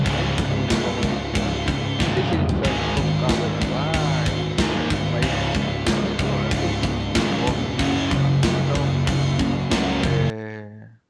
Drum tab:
CC |x-x-x-x-x-x-----|x-x-x-x-x-x-x-x-|x-x-x-x-x-x-x-x-|x-x-x-x-x-x-x-x-|
SD |----o-------o---|----o-------o---|----o-------o---|----o-------o---|
T1 |-------------o--|----------------|----------------|----------------|
T2 |--------------o-|----------------|----------------|----------------|
FT |---------------o|----------------|----------------|----------------|
BD |o-o-o-o-o-o-o---|o-o-o-o-o-o-o-o-|o-o-o-o-o-o-o-o-|o-o-o-o-o-o-o-o-|